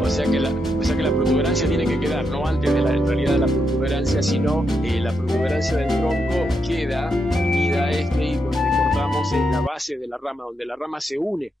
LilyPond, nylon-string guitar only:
\new Staff \with { instrumentName = "Nylon-string guitar" } { \time 4/4 \key c \mixolydian \tempo 4 = 149 << { <e a c'>8 <e a c'>4. <e a c'>4 <ges bes c'>8 <f b d'>8~ | <f b d'>8 <f b d'>8 <f b d'>4 r8 <f b d'>4. | <g bes e'>4. r8 <g bes e'>8 <g bes e'>4 <a e' g'>8~ | \key f \lydian <a e' g'>8 r8 <a e' g'>4 r8 <a e' g'>4 <g d' f'>8~ |
<g d' f'>4. <g d' f'>4. <g d' f'>4 | <e b d'>4. <e b d'>4. <c' fis' bes'>4 | } \\ { f,2 c4 r4 | g,2 d2 | c2 g,4 r4 | f2 c2 |
bes,2 f2 | c2 g,4 r4 | } >> }